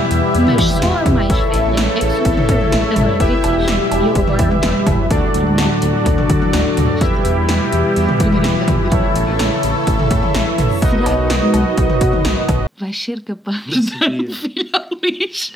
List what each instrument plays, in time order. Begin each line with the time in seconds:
Already playing: analog synth pad B2 E3 G3 E4 G4, analog polysynth E4 G4 B4 E5
0.11 analog synth bass E2, closed hi-hat
0.34 analog synth bass E2, closed hi-hat
0.47 mid tom
0.58 analog synth bass E3, kick, closed hi-hat
0.70 mid tom
0.82 analog synth bass E2, snare, closed hi-hat
1.06 analog synth bass E2, kick, closed hi-hat, mid tom
1.30 analog synth bass A1, analog synth pad C#3 A3 E4 A4, analog polysynth E4 A4 C#5 E5, kick, closed hi-hat
1.54 analog synth bass A1, closed hi-hat
1.65 analog synth bass A1
1.77 analog synth bass A1, snare, closed hi-hat
2.01 analog synth bass A1, closed hi-hat
2.25 analog synth bass A1, kick, closed hi-hat
2.37 mid tom
2.49 analog synth bass A2, kick, closed hi-hat
2.61 mid tom
2.72 analog synth bass A1, snare, closed hi-hat
2.96 analog synth bass A1, closed hi-hat, mid tom
3.20 analog synth bass E1, analog synth pad B2 E3 G3 G4, analog polysynth E4 G4 B4 E5, kick, closed hi-hat
3.44 analog synth bass E1, closed hi-hat, cowbell
3.56 analog synth bass E1
3.68 analog synth bass E1, snare, closed hi-hat
3.91 analog synth bass E1, closed hi-hat, cowbell
4.15 analog synth bass E1, kick, closed hi-hat
4.28 mid tom
4.39 analog synth bass E2, kick, closed hi-hat
4.51 mid tom
4.63 analog synth bass E1, snare, closed hi-hat
4.86 analog synth bass E1, kick, closed hi-hat, mid tom, cowbell
5.10 analog synth bass D2, analog synth pad A2 D3 F#3 D4 F#4, analog polysynth D4 F#4 A4 D5, kick, closed hi-hat
5.34 analog synth bass D2, closed hi-hat
5.46 analog synth bass D2
5.58 analog synth bass D2, snare, closed hi-hat
5.82 analog synth bass D2, closed hi-hat
6.06 analog synth bass D2, kick, closed hi-hat
6.18 mid tom
6.30 analog synth bass D3, kick, closed hi-hat
6.42 mid tom
6.53 analog synth bass D2, snare, closed hi-hat
6.77 analog synth bass D2, closed hi-hat, mid tom
7.01 analog synth bass E2, analog synth pad B2 E3 G3 E4 G4, analog polysynth E4 G4 B4 E5, kick, closed hi-hat
7.25 analog synth bass E2, closed hi-hat
7.37 analog synth bass E2
7.49 analog synth bass E2, snare, closed hi-hat
7.72 analog synth bass E2, closed hi-hat
7.96 analog synth bass E2, closed hi-hat
8.09 mid tom
8.20 analog synth bass E3, kick, closed hi-hat
8.32 mid tom
8.44 analog synth bass E2, snare, closed hi-hat
8.68 analog synth bass E2, kick, closed hi-hat, mid tom
8.92 analog synth bass A1, analog synth pad C#3 A3 A4, analog polysynth E4 A4 C#5 E5, kick, closed hi-hat
9.15 analog synth bass A1, closed hi-hat
9.27 analog synth bass A1
9.39 analog synth bass A1, snare, closed hi-hat
9.63 analog synth bass A1, closed hi-hat
9.87 analog synth bass A1, kick, closed hi-hat
9.99 mid tom
10.11 analog synth bass A2, kick, closed hi-hat
10.23 mid tom
10.34 analog synth bass A1, snare, closed hi-hat
10.58 analog synth bass A1, closed hi-hat, mid tom
10.82 analog synth bass B1, analog synth pad B2 D#3 F#3 D#4 F#4, analog polysynth D#4 F#4 B4 D#5, kick, closed hi-hat
11.06 analog synth bass B1, closed hi-hat, cowbell
11.18 analog synth bass B1
11.30 analog synth bass B1, snare, closed hi-hat
11.54 analog synth bass B1, closed hi-hat, cowbell
11.78 analog synth bass B1, kick, closed hi-hat
11.90 mid tom
12.01 analog synth bass B2, kick, closed hi-hat
12.13 mid tom
12.25 analog synth bass B1, snare, closed hi-hat
12.48 analog synth bass B1, kick, closed hi-hat, mid tom, cowbell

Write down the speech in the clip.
mas só a mais velha é que sobreviveu, a Dona Beatriz. E eu agora, António, vou dar a primeira teoria deste primeiro episódio de 2021. Será que vais ser capaz de dar um filho ao Luís?